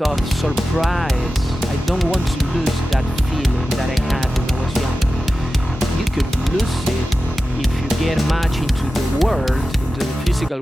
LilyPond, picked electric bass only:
\new Staff \with { instrumentName = "Picked electric bass" } { \clef bass \time 4/4 \key d \mixolydian \tempo 4 = 115 e,,8 e,,8 e,,8 e,,8 e,,8 e,,8 e,,8 e,,8 | e,,8 e,,8 e,,8 e,,8 e,,8 e,,8 e,,8 d,8 | e,,8 e,,8 e,,8 e,,8 e,,8 e,,8 e,,8 e,,8 | e,,8 e,,8 e,,8 e,,8 e,,8 e,,8 e,,8 d,8 |
e,,8 e,,8 e,,8 e,,8 e,,8 e,,8 d,8 b,,8 | }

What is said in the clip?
of surprise. I don't want to lose that feeling yeah. that yeah. I had when I was younger. You could lose it if you get much into the world, into the physical